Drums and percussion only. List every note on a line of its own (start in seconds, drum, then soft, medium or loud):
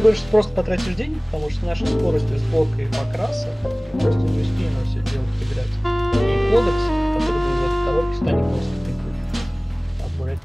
0.78 brush sweep soft
0.78 snare soft
0.78 hi-hat pedal soft
1.85 brush sweep soft
1.85 snare soft
2.92 brush sweep soft
2.92 snare soft
2.92 hi-hat pedal medium
4.00 brush sweep soft
4.00 snare soft
5.06 brush sweep soft
5.06 snare soft
5.06 hi-hat pedal soft
6.12 brush sweep soft
6.12 snare soft
7.20 brush sweep soft
7.20 snare soft
7.20 hi-hat pedal soft
8.26 brush sweep soft
9.33 brush sweep soft
9.33 snare soft
9.33 hi-hat pedal medium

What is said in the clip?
говорю, что просто потратишь деньги? Потому что с нашей скоростью сбока и покраса мы просто не успеем во все дело поиграть. И кодекс, который будет в этой коробке, станет просто тыкать. Обрать